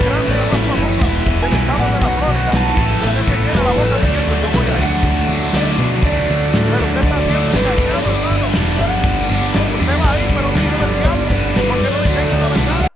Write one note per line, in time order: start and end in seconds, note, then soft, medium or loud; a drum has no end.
0.00 0.19 A1 medium
0.00 0.26 A2 medium
0.00 0.24 A2 medium
0.00 0.26 E3 medium
0.00 0.25 E3 loud
0.00 0.26 A3 loud
0.00 0.26 B3 medium
0.00 0.26 C#4 loud
0.00 0.98 E4 medium
0.00 0.26 E4 loud
0.00 0.24 E4 loud
0.00 1.00 A4 medium
0.00 0.29 B4 medium
0.00 0.98 B4 medium
0.00 1.00 C#5 medium
0.00 kick loud
0.00 ride medium
0.25 0.46 A1 medium
0.25 0.50 A2 medium
0.25 0.51 E3 medium
0.25 0.51 A3 loud
0.25 0.50 B3 soft
0.25 0.51 C#4 medium
0.25 0.50 C#4 soft
0.25 0.51 E4 medium
0.25 0.52 E4 medium
0.25 ride medium
0.31 0.52 D5 loud
0.40 snare soft
0.50 0.70 A1 medium
0.50 0.76 A2 medium
0.50 0.75 A2 medium
0.50 0.76 E3 medium
0.50 0.75 E3 loud
0.50 0.76 A3 loud
0.50 0.76 B3 medium
0.50 0.76 C#4 medium
0.50 0.77 C#4 loud
0.50 0.74 E4 medium
0.50 0.77 E4 loud
0.50 1.03 E5 loud
0.50 snare loud
0.50 ride loud
0.75 0.95 F#1 loud
0.75 1.00 A2 medium
0.75 1.00 E3 medium
0.75 1.00 A3 loud
0.75 1.02 B3 soft
0.75 1.02 C#4 medium
0.75 1.01 C#4 loud
0.75 1.01 E4 medium
0.75 1.01 E4 loud
0.75 ride medium
0.99 1.20 E1 medium
0.99 1.25 E2 loud
0.99 1.26 B2 loud
0.99 1.27 E3 medium
0.99 1.26 E3 loud
0.99 1.25 G#3 loud
0.99 1.27 G#3 medium
0.99 1.25 B3 loud
0.99 2.00 E4 medium
0.99 1.26 E4 medium
0.99 2.00 G#4 medium
0.99 2.00 B4 medium
0.99 2.00 E5 medium
0.99 kick loud
0.99 ride loud
1.04 1.27 B3 medium
1.04 1.26 E4 medium
1.04 1.38 E5 medium
1.26 1.45 E1 medium
1.26 1.50 E2 medium
1.26 1.51 B2 medium
1.26 1.52 E3 medium
1.26 1.51 G#3 medium
1.26 1.53 G#3 medium
1.26 1.51 B3 medium
1.26 1.53 B3 medium
1.26 1.52 E4 soft
1.26 1.52 E4 medium
1.26 kick medium
1.26 ride medium
1.30 1.53 E3 soft
1.43 1.79 G#5 loud
1.51 1.70 B1 loud
1.51 1.75 E2 medium
1.51 1.77 E2 medium
1.51 1.75 B2 loud
1.51 1.78 B2 medium
1.51 1.76 E3 loud
1.51 1.78 E3 medium
1.51 1.77 G#3 loud
1.51 1.78 G#3 medium
1.51 1.77 B3 loud
1.51 1.77 B3 medium
1.51 1.77 E4 loud
1.51 1.76 E4 medium
1.51 snare loud
1.51 ride loud
1.76 1.96 A1 medium
1.76 2.00 E2 medium
1.76 2.00 B2 medium
1.76 2.00 E3 medium
1.76 2.01 G#3 medium
1.76 2.03 G#3 soft
1.76 2.01 B3 medium
1.76 2.02 B3 medium
1.76 2.02 E4 medium
1.76 2.01 E4 loud
1.76 2.56 F#5 loud
1.76 ride medium
1.81 2.02 E3 soft
2.01 2.20 B1 loud
2.01 2.26 B2 loud
2.01 2.27 B2 medium
2.01 2.26 D#3 loud
2.01 2.27 F#3 loud
2.01 2.27 F#3 medium
2.01 2.27 B3 loud
2.01 2.28 B3 medium
2.01 2.76 D#4 medium
2.01 2.27 D#4 medium
2.01 2.76 F#4 medium
2.01 2.28 F#4 loud
2.01 2.25 F#4 loud
2.01 2.75 B4 medium
2.01 2.76 D#5 medium
2.01 kick loud
2.01 ride medium
2.27 2.46 B1 medium
2.27 2.51 B2 medium
2.27 2.51 D#3 medium
2.27 2.52 F#3 medium
2.27 2.52 B3 medium
2.27 2.51 B3 soft
2.27 2.52 D#4 medium
2.27 2.52 F#4 medium
2.27 2.53 F#4 loud
2.27 ride medium
2.52 2.71 B1 medium
2.52 2.77 B2 medium
2.52 2.76 B2 loud
2.52 2.76 D#3 loud
2.52 2.77 F#3 medium
2.52 2.76 F#3 loud
2.52 2.77 B3 medium
2.52 2.76 B3 loud
2.52 2.78 D#4 medium
2.52 2.77 F#4 loud
2.52 2.76 F#4 medium
2.52 snare loud
2.52 ride loud
2.57 3.06 A5 loud
2.76 2.96 A1 medium
2.76 3.02 A2 loud
2.76 3.02 E3 medium
2.76 3.03 A3 loud
2.76 3.02 A3 soft
2.76 3.01 B3 loud
2.76 3.02 B3 soft
2.76 4.02 E4 medium
2.76 3.02 E4 loud
2.76 3.02 A4 medium
2.76 4.02 A4 medium
2.76 3.02 A4 loud
2.76 4.01 B4 medium
2.76 4.01 E5 medium
2.76 kick loud
2.76 ride medium
3.01 3.22 A1 medium
3.01 3.26 A2 loud
3.01 3.27 E3 medium
3.01 3.27 E3 loud
3.01 3.28 A3 medium
3.01 3.27 A3 loud
3.01 3.27 B3 loud
3.01 3.26 B3 medium
3.01 3.27 E4 loud
3.01 3.28 A4 loud
3.01 3.25 A4 medium
3.01 ride loud
3.07 3.76 E5 loud
3.26 3.46 A1 medium
3.26 3.51 A2 medium
3.26 3.52 E3 medium
3.26 3.52 A3 loud
3.26 3.53 A3 soft
3.26 3.53 B3 medium
3.26 3.51 B3 medium
3.26 3.52 E4 medium
3.26 3.52 A4 medium
3.26 kick medium
3.26 ride medium
3.52 3.71 E1 loud
3.52 3.77 A2 medium
3.52 3.75 A2 loud
3.52 3.78 E3 medium
3.52 3.76 E3 loud
3.52 3.77 A3 loud
3.52 3.78 A3 medium
3.52 3.77 B3 loud
3.52 3.77 B3 medium
3.52 3.77 E4 loud
3.52 3.78 A4 loud
3.52 3.75 A4 medium
3.52 snare loud
3.52 ride medium
3.57 3.93 B4 medium
3.77 3.96 A1 medium
3.77 4.01 A2 medium
3.77 4.01 E3 medium
3.77 4.01 A3 medium
3.77 4.04 A3 medium
3.77 4.03 B3 medium
3.77 4.01 B3 loud
3.77 4.02 E4 loud
3.77 4.02 A4 medium
3.77 4.02 A4 loud
3.77 ride medium
3.94 4.43 D5 loud
4.02 4.26 D2 loud
4.02 4.52 D3 loud
4.02 4.30 F#3 loud
4.02 4.29 A3 loud
4.02 7.75 D4 medium
4.02 4.28 D4 loud
4.02 7.75 F#4 medium
4.02 7.75 A4 medium
4.02 7.75 D5 medium
4.02 kick loud
4.02 crash loud
4.02 crash medium
4.27 4.51 D2 medium
4.27 4.53 F#3 medium
4.27 4.54 A3 medium
4.27 4.54 D4 medium
4.27 crash medium
4.44 4.81 E5 medium
4.52 4.76 B1 loud
4.52 5.50 D3 medium
4.52 5.29 F#3 medium
4.52 5.27 A3 medium
4.52 5.27 D4 medium
4.52 snare loud
4.52 crash medium
4.77 5.01 D2 medium
4.77 5.51 D3 medium
4.77 5.52 F#3 medium
4.77 5.52 A3 loud
4.77 5.55 D4 loud
4.77 crash medium
4.82 5.56 F#5 loud
5.03 5.26 D2 loud
5.03 kick loud
5.03 crash medium
5.27 5.51 D2 medium
5.27 5.51 F#3 medium
5.27 5.52 A3 medium
5.27 5.54 D4 medium
5.27 crash medium
5.52 5.76 D2 loud
5.52 6.00 D3 medium
5.52 5.78 F#3 loud
5.52 5.77 A3 loud
5.52 5.77 D4 loud
5.52 snare loud
5.52 crash medium
5.56 6.05 E5 loud
5.77 6.01 B2 medium
5.77 6.01 F#3 medium
5.77 6.02 A3 medium
5.77 6.04 D4 medium
5.77 crash medium
6.02 6.26 D2 loud
6.02 6.51 D3 loud
6.02 6.28 F#3 loud
6.02 6.27 A3 loud
6.02 6.26 D4 loud
6.02 7.05 D5 loud
6.02 kick loud
6.02 crash medium
6.27 6.52 D2 medium
6.27 6.52 F#3 medium
6.27 6.53 A3 medium
6.27 6.54 D4 medium
6.27 crash medium
6.52 6.77 A2 medium
6.52 7.52 D3 medium
6.52 7.29 F#3 medium
6.52 7.28 A3 medium
6.52 7.28 D4 medium
6.52 snare loud
6.52 crash medium
6.78 7.03 D2 medium
6.78 7.52 D3 medium
6.78 7.53 F#3 medium
6.78 7.53 A3 medium
6.78 7.56 D4 loud
6.78 crash medium
7.03 7.26 D2 loud
7.03 7.57 D5 loud
7.03 kick loud
7.03 crash medium
7.28 7.52 D2 medium
7.28 7.53 F#3 medium
7.28 7.54 A3 medium
7.28 7.55 D4 medium
7.28 crash medium
7.52 7.79 G#1 loud
7.52 7.77 D3 medium
7.52 7.77 F#3 loud
7.52 7.77 A3 loud
7.52 7.77 D4 loud
7.52 7.94 B4 medium
7.52 snare loud
7.52 crash medium
7.78 8.02 G1 loud
7.78 8.03 G2 medium
7.78 8.03 D3 medium
7.78 8.04 G3 medium
7.78 8.05 B3 medium
7.78 8.05 D4 medium
7.78 12.01 D4 medium
7.78 12.01 G4 medium
7.78 12.01 B4 medium
7.78 12.01 D5 medium
7.78 kick loud
7.78 crash loud
7.93 8.43 D5 loud
8.03 8.28 G1 medium
8.03 9.53 G2 medium
8.03 8.52 D3 loud
8.03 8.30 G3 loud
8.03 8.29 B3 loud
8.03 8.28 D4 loud
8.03 crash medium
8.27 8.53 G1 medium
8.27 8.54 G3 medium
8.27 8.55 B3 medium
8.27 8.55 D4 medium
8.27 crash medium
8.43 8.77 E5 loud
8.53 8.78 E1 loud
8.53 9.28 G2 medium
8.53 9.53 D3 medium
8.53 9.31 G3 medium
8.53 9.29 B3 medium
8.53 9.29 D4 medium
8.53 snare loud
8.53 crash medium
8.78 9.02 G1 loud
8.78 9.51 F#5 loud
8.78 crash medium
9.03 9.27 G1 medium
9.03 kick loud
9.03 crash medium
9.29 9.53 G1 medium
9.29 9.78 G2 medium
9.29 9.79 D3 medium
9.29 9.53 G3 medium
9.29 9.54 B3 medium
9.29 9.56 D4 medium
9.29 crash medium
9.53 9.78 G1 medium
9.53 10.03 G2 medium
9.53 10.03 D3 loud
9.53 9.81 G3 loud
9.53 9.80 B3 loud
9.53 9.79 D4 medium
9.53 10.02 E5 loud
9.53 snare loud
9.53 crash medium
9.79 10.03 E2 loud
9.79 10.53 G2 medium
9.79 10.53 D3 loud
9.79 10.04 G3 medium
9.79 10.04 B3 medium
9.79 10.06 D4 medium
9.79 crash medium
10.04 10.28 G1 medium
10.04 10.54 G2 medium
10.04 10.53 D3 loud
10.04 10.30 G3 loud
10.04 10.29 B3 loud
10.04 10.29 D4 loud
10.04 11.02 D5 loud
10.04 kick loud
10.04 crash medium
10.29 10.53 G1 medium
10.29 10.54 G3 medium
10.29 10.55 B3 medium
10.29 10.56 D4 medium
10.29 kick medium
10.29 crash medium
10.54 10.78 D2 medium
10.54 11.29 G2 medium
10.54 11.55 D3 medium
10.54 11.32 G3 medium
10.54 11.31 B3 medium
10.54 11.30 D4 medium
10.54 snare loud
10.54 crash medium
10.79 11.03 G1 medium
10.79 crash medium
11.04 11.28 G1 medium
11.04 11.57 D5 medium
11.04 kick loud
11.04 crash medium
11.30 11.53 G1 medium
11.30 11.80 G2 medium
11.30 11.80 D3 medium
11.30 11.55 G3 medium
11.30 11.56 B3 medium
11.30 11.57 D4 medium
11.30 kick medium
11.30 crash medium
11.55 11.79 G1 medium
11.55 12.04 G2 loud
11.55 12.03 D3 loud
11.55 11.81 G3 medium
11.55 11.80 B3 loud
11.55 11.79 D4 loud
11.55 11.84 B4 medium
11.55 snare loud
11.55 crash medium
11.80 12.04 G2 medium
11.80 12.04 G3 medium
11.80 12.04 B3 medium
11.80 12.07 D4 medium
11.80 crash medium
11.86 11.93 C#5 medium
11.94 12.40 D5 medium
12.04 12.28 D2 loud
12.04 12.55 D3 loud
12.04 12.30 D3 medium
12.04 12.32 F#3 loud
12.04 12.32 A3 loud
12.04 12.31 A3 medium
12.04 12.30 D4 medium
12.04 12.88 D4 medium
12.04 12.29 D4 loud
12.04 12.88 F#4 medium
12.04 12.29 F#4 loud
12.04 12.88 A4 medium
12.04 12.88 F#5 medium
12.04 kick loud
12.04 crash medium
12.30 12.54 D2 medium
12.30 12.56 F#3 medium
12.30 12.57 A3 medium
12.30 12.55 A3 soft
12.30 12.58 D4 medium
12.30 12.56 D4 medium
12.30 12.55 F#4 medium
12.30 crash medium
12.44 12.79 E5 loud
12.55 12.79 B1 medium
12.55 12.81 D3 medium
12.55 12.88 D3 medium
12.55 12.88 F#3 medium
12.55 12.81 A3 medium
12.55 12.88 A3 medium
12.55 12.80 D4 medium
12.55 12.88 D4 medium
12.55 snare loud
12.55 crash medium
12.59 12.79 F#4 medium
12.80 12.88 D2 medium
12.80 12.88 D3 medium
12.80 12.88 F#3 medium
12.80 12.88 A3 medium
12.80 12.88 D4 loud
12.80 12.88 D4 soft
12.80 12.88 F#4 medium
12.80 12.88 F#5 loud
12.80 crash medium